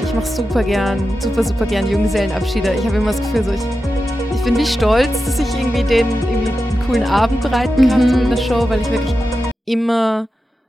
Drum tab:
SH |xxxxxxxxxxxxxxxx|xxxxxxxxxxxxxxxx|xxxxxxxxxxxxxxxx|xxxxxxxxxxxxxxxx|
BD |o---o---o---o---|o---o---o---o---|o---o---o---o---|o---o---o---o---|

SH |xxxxxxxxxxxxxxxx|
BD |o---o---o---o---|